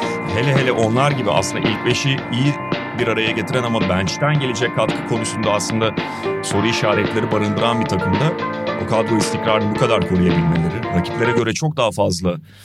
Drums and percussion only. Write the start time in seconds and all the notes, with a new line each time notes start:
0.02 closed hi-hat, tambourine
0.29 closed hi-hat, tambourine
0.43 closed hi-hat
0.56 snare, tambourine
0.83 kick, closed hi-hat, tambourine
0.96 closed hi-hat, tambourine
1.10 kick, closed hi-hat, tambourine
1.23 tambourine
1.37 kick, closed hi-hat
1.50 closed hi-hat, tambourine
1.65 snare, tambourine
1.77 closed hi-hat
1.90 kick, closed hi-hat, tambourine
2.04 closed hi-hat, tambourine
2.18 kick, closed hi-hat
2.45 closed hi-hat
2.72 snare, closed hi-hat
2.99 kick, closed hi-hat
3.27 kick, closed hi-hat
3.53 kick, closed hi-hat
3.67 closed hi-hat
3.81 snare, closed hi-hat
4.07 kick, closed hi-hat
4.35 kick, closed hi-hat
4.62 closed hi-hat
4.89 snare, closed hi-hat
5.16 closed hi-hat
5.43 kick, closed hi-hat
5.56 closed hi-hat
5.70 kick, closed hi-hat
5.83 kick
5.97 snare, closed hi-hat
6.23 closed hi-hat
6.51 kick, crash, tambourine
6.78 closed hi-hat, tambourine
6.92 closed hi-hat
7.04 snare, tambourine
7.32 kick, closed hi-hat, tambourine
7.44 closed hi-hat
7.59 kick, closed hi-hat, tambourine
7.72 closed hi-hat, tambourine
7.86 kick, closed hi-hat
7.99 closed hi-hat
8.13 snare, tambourine
8.39 closed hi-hat, tambourine
8.53 closed hi-hat
8.67 closed hi-hat, tambourine
8.80 closed hi-hat
8.94 closed hi-hat, tambourine
9.08 closed hi-hat, tambourine
9.21 snare, tambourine
9.35 closed hi-hat
9.48 kick, closed hi-hat, tambourine
9.61 closed hi-hat
9.75 kick, closed hi-hat, tambourine
9.88 tambourine
10.02 kick, closed hi-hat
10.15 closed hi-hat
10.29 snare, tambourine
10.55 kick, closed hi-hat, tambourine
10.70 closed hi-hat
10.83 kick, closed hi-hat, tambourine
11.10 closed hi-hat, tambourine
11.24 closed hi-hat, tambourine